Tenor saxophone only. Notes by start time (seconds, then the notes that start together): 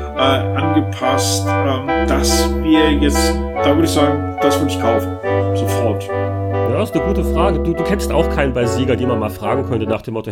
0.16 D4
0.60 D4
1.02 D4
1.45 D4
1.87 E4
2.30 E4
2.72 E4
3.14 E4
3.56 C#4
3.96 C#4
4.40 C#4
4.83 C#4
5.25 B3
5.68 B3
6.11 B3
6.52 B3
6.96 B3
7.36 B3
7.78 B3
8.18 B3
8.61 A3
9.04 A3
9.45 A3
9.85 A3